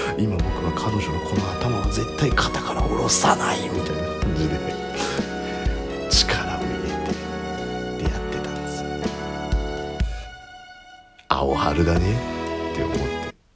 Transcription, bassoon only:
Already playing: C#2
0.39 D#2
1.11 D#2
1.84 D#2
2.79 F#2
3.74 D#2
4.22 C#2
4.93 C#2
5.66 C#2
6.60 D#2
7.57 B1
8.06 D2
8.78 D2
9.52 D2
11.96 E2
12.69 E2

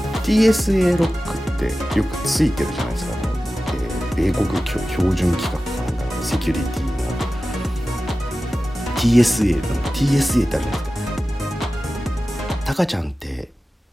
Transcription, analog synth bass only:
0.04 C#2
0.37 G#1
0.48 C#2
0.81 C#2
0.92 C#2
1.25 G#1
1.36 C#2
1.69 C#2
1.80 C#2
2.13 G#1
2.24 C#2
2.57 C#2
2.69 C#2
3.02 G#1
3.13 C#2
3.46 B1
3.57 B1
3.90 F#1
4.01 B1
4.34 B1
4.45 B1
4.78 F#1
4.89 B1
5.22 B1
5.33 B1
5.66 F#1
5.77 B1
6.10 B1
6.21 B1
6.55 F#1
6.66 B1
6.99 B1
7.10 B1
7.43 F#1
7.54 B1
7.87 B1
7.98 B1
8.31 F#1
8.42 B1
8.75 B1
8.86 B1
9.19 F#1
9.30 B1
9.63 B1
9.74 B1
10.08 F#1
10.19 B1
10.52 G#1
10.63 G#1
10.96 G#2
11.07 G#1
11.40 G#1
11.51 G#1
11.84 D#2
11.95 G#1
12.28 G#1
12.39 G#1

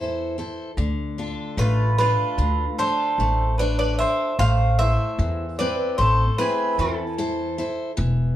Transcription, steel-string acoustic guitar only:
Already playing: E3
0.00 E4 A4 C5
0.38 E4 A4 C5
0.78 D3
1.18 D4 F4 A4
1.58 A3
1.99 D4 F4 A4
2.38 D3
2.79 D4 F4 A4
3.20 A3
3.60 D4 F4 A4
4.00 D4 F4 A4
4.41 A3
4.81 E4 A4 C5
5.19 E3
5.59 C4 E4 A4
5.98 A3
6.38 C4 E4
6.79 E3
7.18 E4 A4 C5
7.58 E4 A4 C5
7.97 E3

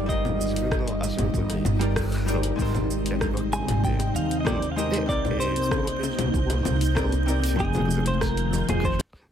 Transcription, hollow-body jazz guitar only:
0.06 G3 D#4 F4
0.11 A#4 D#5
1.79 G3 D#4 F4 A#4 D5
2.26 G3 D#4 F4 A#4 D5
2.56 G3 G#3 D#4
2.60 A#4 C5
4.45 G#3 D#4 G4 A#4 C5
4.76 G#3 D#4 G4 A#4 C5
5.06 C3 C4 D#4
5.11 A#4 D5
6.95 C3 C4 D#4 A#4 D5
7.26 C3 C4 D#4 A#4 D5
7.56 F3 C4 G5
7.60 G#4 D#5

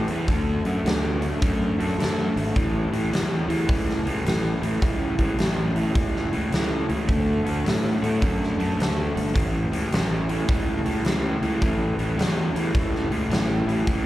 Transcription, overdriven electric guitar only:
0.10 A2 E3
0.29 D3 A3
0.66 D3 A3
0.86 D3 B3
1.22 D3 A3
1.41 D3 A3
1.79 D3 A3
1.99 D3 A3
2.36 D3 A3
2.55 A2 E3
2.92 A2 E3
3.11 A2 F#3
3.48 A2 E3
3.68 A2 E3
4.05 A2 E3
4.25 A2 E3
4.62 A2 E3
4.82 A2 E3
5.18 A2 E3
5.38 A2 F#3
5.75 A2 E3
5.96 A2 E3
6.32 A2 E3
6.51 A2 E3
6.89 A2 E3
7.08 D3 A3
7.44 D3 A3
7.64 D3 B3
8.01 D3 A3
8.21 D3 A3
8.58 D3 A3
8.77 D3 A3
9.15 D3 A3
9.33 A2 E3
9.71 A2 E3
9.92 A2 F#3
10.29 A2 E3
10.48 A2 E3
10.85 A2 E3
11.04 A2 E3
11.42 A2 E3
11.62 A2 E3
11.99 A2 E3
12.17 A2 F#3
12.55 A2 E3
12.75 A2 E3
13.11 A2 E3
13.30 A2 E3
13.67 A2 E3
13.87 A2 E3

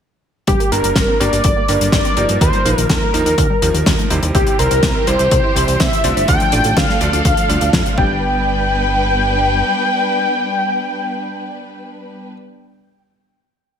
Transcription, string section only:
4.35 E3 G3 C4 G4
6.28 F3 A3 D4 A4
7.97 G3 B3 D4 B4

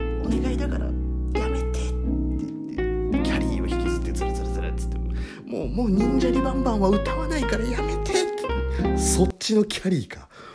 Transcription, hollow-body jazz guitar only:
Already playing: A4
1.35 A4
2.78 F#4
3.14 D#4
3.56 C#4
3.71 F4
3.86 F4
4.21 G4
6.00 G#4
6.22 F4
6.35 C5
6.93 C#5
7.07 C5
7.42 A#4
7.78 G#4
8.09 G4
8.14 G#4
8.44 C5
8.49 A#4
8.85 G4

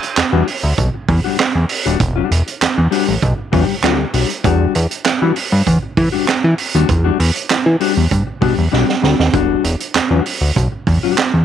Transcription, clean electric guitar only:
0.02 muted clean electric guitar stroke
0.17 muted clean electric guitar stroke
0.32 G3 D4 F#4
0.47 muted clean electric guitar stroke
0.63 muted clean electric guitar stroke
0.78 muted clean electric guitar stroke
0.94 muted clean electric guitar stroke
1.24 G3 D4 F#4
1.39 muted clean electric guitar stroke
1.55 muted clean electric guitar stroke
1.85 G3 D4 F#4
2.16 G3 D4 F#4
2.31 muted clean electric guitar stroke
2.46 muted clean electric guitar stroke
2.61 muted clean electric guitar stroke
2.77 muted clean electric guitar stroke
2.91 G3 D4 F#4
3.07 muted clean electric guitar stroke
3.38 muted clean electric guitar stroke
3.52 G3 D4 F#4
3.68 muted clean electric guitar stroke
3.83 G3 D4 F#4
3.99 muted clean electric guitar stroke
4.13 G3 D4 F#4
4.29 muted clean electric guitar stroke
4.44 G3 D4 F#4
4.91 muted clean electric guitar stroke
5.05 muted clean electric guitar stroke
5.21 G3 D4 F#4
5.51 muted clean electric guitar stroke
5.66 muted clean electric guitar stroke
5.83 muted clean electric guitar stroke
6.12 G3 D4 F#4
6.44 muted clean electric guitar stroke
6.75 G3 D4 F#4
6.89 muted clean electric guitar stroke
7.04 G3 D4 F#4
7.20 muted clean electric guitar stroke
7.36 muted clean electric guitar stroke
7.50 muted clean electric guitar stroke
7.66 muted clean electric guitar stroke
7.80 G3 D4 F#4
7.95 muted clean electric guitar stroke
8.27 muted clean electric guitar stroke
8.41 G3 D4 F#4
8.57 muted clean electric guitar stroke
8.71 G3 D4 F#4
8.89 muted clean electric guitar stroke
9.02 G3 D4 F#4
9.18 muted clean electric guitar stroke
9.32 G3 D4 F#4
9.79 muted clean electric guitar stroke
9.94 muted clean electric guitar stroke
10.11 G3 D4 F#4
10.42 muted clean electric guitar stroke
10.55 muted clean electric guitar stroke
10.72 muted clean electric guitar stroke
11.03 G3 D4 F#4
11.34 muted clean electric guitar stroke

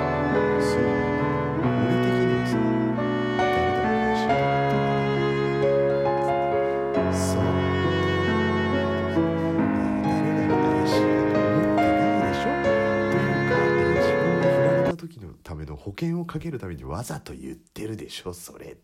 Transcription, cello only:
Already playing: D4
1.64 F#4
2.52 E4
2.97 F#4
3.84 A4
4.28 G#4
6.95 F#4
9.16 E4
9.59 D#4
12.21 F4
14.86 F#4

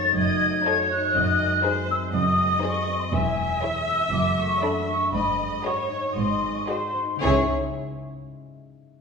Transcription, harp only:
Already playing: F#2 A3 C#4 D#4 F#4
0.15 F#2
0.40 A3
0.65 F#4
0.89 D#4
1.14 F#2
1.38 G#3
1.63 G#4
1.87 C4
2.12 F#2
2.37 G#3
2.62 G#4
2.87 C4
3.12 E2
3.37 G#3
3.62 G#4
3.87 C#4
4.12 F#2
4.38 A3
4.62 F#4
4.87 D4
5.13 G#2
5.38 G#3
5.64 F#4
5.90 D#4
6.15 G#2
6.42 G#3
6.69 F#4
6.95 D#4
7.16 C#3 G#3
7.20 C#4 E4
7.25 G#4 E5

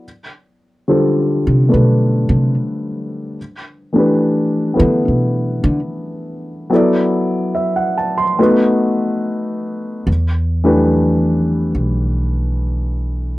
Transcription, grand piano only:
0.88 D3 G3 F4 A4 C5
1.69 A3 D4 A4 B4
3.93 E3 A3 D4 G4
3.98 B4
4.74 B3 E4 A4 B4
6.70 F#3 B3 E4 A4
6.74 D5
7.55 E5
7.76 F#5
7.97 A5
8.18 C6
8.39 A3 B3 D#4 F#4 B4
10.64 E3 A3 D4 G4 B4

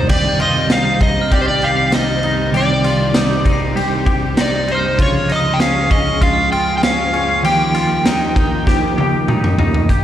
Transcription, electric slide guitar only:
Already playing: C5
0.10 D5
0.42 D#5
0.72 F5
1.03 D#5
1.33 D5
1.41 C5
1.48 D5
1.64 F5
1.95 D#5
2.57 D5
4.41 D5
4.72 C5
5.03 C#5
5.32 D#5
5.54 G5
5.62 F5
5.92 D#5
6.23 F5
6.52 G5
6.78 G5
6.84 F5
7.45 G5

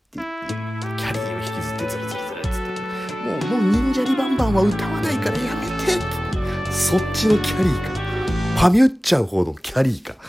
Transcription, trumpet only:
0.18 E4
0.83 G4
1.15 A4
1.79 B4
2.13 B4
2.45 A4
3.10 A4
3.42 F#4
4.06 E4
4.71 G4
5.04 A4
5.70 A4
6.36 D5
7.32 F#4
7.97 G4
8.62 A4

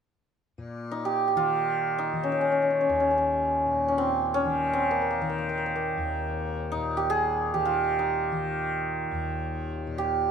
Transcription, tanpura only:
0.58 A#2
1.36 D#3
2.13 D#3
2.89 D#2
3.66 A#2
4.45 D#3
5.21 D#3
5.97 D#2
6.74 A#2
7.54 D#3
8.32 D#3
9.11 D#2
9.87 A#2

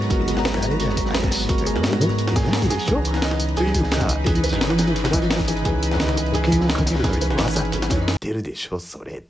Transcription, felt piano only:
Already playing: F#4 G#4 B4
0.10 F#4
0.45 B4
0.80 F#4
1.15 B4
1.49 F#4
1.66 G#4
2.01 F#4
2.36 G#4
2.70 G#4
2.88 G#4
3.22 D#5
3.57 G#4
3.92 D#5
4.27 G#4
4.44 B4
4.78 G#4
5.13 D#5
5.48 G#4
5.65 G#4
6.00 D#5
6.34 G#4
6.69 D#5
7.04 G#4
7.21 B4
7.56 G#4
7.91 C#5

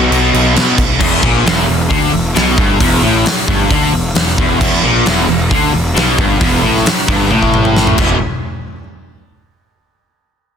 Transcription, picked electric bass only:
0.11 B1
0.34 B1
0.56 B2
0.78 B1
1.01 E1
1.23 A#1
1.46 E1
1.68 E1
1.90 D2
2.13 E1
2.36 B1
2.58 G1
2.81 E1
3.02 A1
3.26 muted picked electric bass stroke
3.48 G1
3.71 D2
3.93 E1
4.16 E1
4.38 E1
4.61 E1
4.83 A#1
5.06 E1
5.28 E1
5.51 D2
5.73 E1
5.96 B1
6.18 G1
6.41 E1
6.63 A1
6.86 muted picked electric bass stroke
7.08 G1
7.30 A1
7.99 E1

